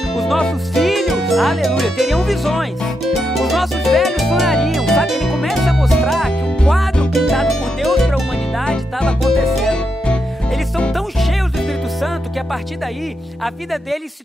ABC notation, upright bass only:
X:1
M:3/4
L:1/8
Q:"Swing" 1/4=174
K:Em
V:1 name="Upright bass" clef=bass
=F,,6 | F,,6 | B,,,6 | D,,6 |
A,,,6 | B,,,2 C,,2 ^D,,2 | E,,2 D,,2 E,,2 | F,,,4 B,,,2 |
A,,,4 B,,,2 | F,,,4 B,,,2 | A,,,4 B,,,2 | E,,6- |
E,,6 |]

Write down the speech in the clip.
Os nossos filhos, aleluia, teriam visões. Os nossos velhos sonhariam, sabe? Ele começa a mostrar que o quadro pintado por Deus para a humanidade estava acontecendo. Eles são tão cheios do Espírito Santo que a partir daí a vida deles se